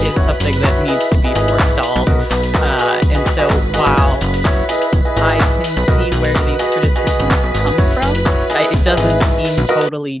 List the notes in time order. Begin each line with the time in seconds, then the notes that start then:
Already playing: F#4 G#4 B4 D#5 B5
0.05 closed hi-hat, tambourine
0.16 F#1 E4 F#4 B4 C#5, kick, closed hi-hat, tambourine
0.29 snare, tambourine
0.40 F#1, closed hi-hat, open hi-hat, tambourine
0.53 snare, closed hi-hat, tambourine
0.64 E4 F#4 B4 C#5, kick, snare, clap, closed hi-hat, tambourine
0.76 snare, tambourine
0.88 E4 G#4 B4 D#5, closed hi-hat, open hi-hat, tambourine
1.00 snare, closed hi-hat, tambourine
1.12 E1, kick, closed hi-hat, tambourine
1.24 E4 G#4 B4 D#5, closed hi-hat, tambourine
1.35 G#1 E4 G#4 B4 D#5, closed hi-hat, open hi-hat, tambourine
1.48 closed hi-hat, tambourine
1.59 kick, snare, clap, closed hi-hat, tambourine
1.72 tambourine
1.83 closed hi-hat, open hi-hat, tambourine
1.96 B1, closed hi-hat, tambourine
2.07 B1 F#4 A#4 B4 D#5, kick, closed hi-hat, tambourine
2.20 snare, tambourine
2.31 B1, clap, closed hi-hat, open hi-hat, tambourine
2.43 snare, closed hi-hat, tambourine
2.54 F#4 A#4 B4 D#5, kick, snare, clap, closed hi-hat, tambourine
2.67 snare, tambourine
2.78 F#4 G#4 B4 D#5, closed hi-hat, open hi-hat, tambourine
2.91 closed hi-hat, tambourine
3.02 kick, closed hi-hat, tambourine
3.15 F#4 G#4 B4 D#5, open hi-hat, tambourine
3.26 kick, clap, closed hi-hat, open hi-hat, tambourine
3.39 F#4 G#4 B4 D#5, closed hi-hat, tambourine
3.50 G#1, kick, snare, clap, closed hi-hat, tambourine
3.62 tambourine
3.74 F#4 G#4 B4 D#5, closed hi-hat, open hi-hat, tambourine
3.86 G#1, closed hi-hat, tambourine
3.97 F#1 E4 F#4 B4 C#5, kick, closed hi-hat, tambourine
4.10 snare, tambourine
4.21 F#1, closed hi-hat, open hi-hat, tambourine
4.34 snare, closed hi-hat, tambourine
4.45 E4 F#4 B4 C#5, kick, snare, clap, closed hi-hat, tambourine
4.58 snare, tambourine
4.69 E4 G#4 B4 D#5, closed hi-hat, open hi-hat, tambourine
4.81 snare, closed hi-hat, tambourine
4.93 E1, kick, closed hi-hat, tambourine
5.05 E4 G#4 B4 D#5, closed hi-hat, tambourine
5.16 G#1 E4 G#4 B4 D#5, closed hi-hat, open hi-hat, tambourine
5.28 closed hi-hat, tambourine
5.40 kick, snare, clap, closed hi-hat, tambourine
5.53 tambourine
5.64 closed hi-hat, open hi-hat, tambourine
5.77 B1, closed hi-hat, tambourine
5.88 B1 F#4 A#4 B4 D#5, kick, closed hi-hat, tambourine
6.01 snare, tambourine
6.12 B1, closed hi-hat, open hi-hat, tambourine
6.24 snare, closed hi-hat, tambourine
6.35 F#4 A#4 B4 D#5, kick, snare, clap, closed hi-hat, tambourine
6.48 snare, tambourine
6.59 F#4 G#4 B4 D#5, closed hi-hat, open hi-hat, tambourine
6.72 closed hi-hat, tambourine
6.82 kick, closed hi-hat, tambourine
6.96 F#4 G#4 B4 D#5, open hi-hat, tambourine
7.07 F#4 G#4 B4 D#5, kick, closed hi-hat, open hi-hat, tambourine
7.20 G#1, closed hi-hat, tambourine
7.31 kick, snare, clap, closed hi-hat, tambourine
7.43 B1, tambourine
7.54 G#1, closed hi-hat, open hi-hat, tambourine
7.67 closed hi-hat, tambourine
7.78 F#1 E4 F#4 B4 C#5, kick, closed hi-hat, tambourine
7.91 snare, tambourine
8.02 F#1, closed hi-hat, open hi-hat, tambourine
8.15 snare, closed hi-hat, tambourine
8.26 E4 F#4 B4 C#5, kick, snare, clap, closed hi-hat, tambourine
8.38 snare, tambourine
8.50 E4 G#4 B4 D#5, snare, closed hi-hat, open hi-hat, tambourine
8.62 snare, closed hi-hat, tambourine
8.74 E1, kick, snare, closed hi-hat, tambourine
8.86 E4 G#4 B4 D#5, closed hi-hat, tambourine
8.97 G#1 E4 G#4 B4 D#5, closed hi-hat, open hi-hat, tambourine
9.10 closed hi-hat, tambourine
9.21 kick, snare, clap, closed hi-hat, tambourine
9.33 tambourine
9.45 snare, closed hi-hat, open hi-hat, tambourine
9.57 B1, closed hi-hat, tambourine
9.68 F#4 A#4 B4 D#5, closed hi-hat, tambourine
9.81 snare, closed hi-hat, tambourine